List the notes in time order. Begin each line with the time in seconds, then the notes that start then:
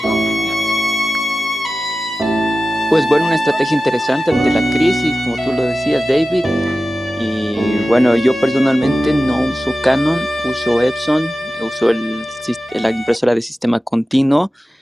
0.03 A1 E4 G4 E5 C#6
1.65 B5
2.20 A1 E4 G4 E5 A5
4.31 B1 D4 F#4 B4 F#5
5.38 E5
6.44 G1 E4 G4 B4 D5
7.56 A1 E4 G4 A4 C#5
8.81 D2 D4 F#4 A4 D5
12.73 F#5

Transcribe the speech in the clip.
no oficiales? Pues bueno, una estrategia interesante ante la crisis, como tú lo decías, David. Y bueno, yo personalmente no uso Canon, uso Epson, uso el, la impresora de sistema continuo.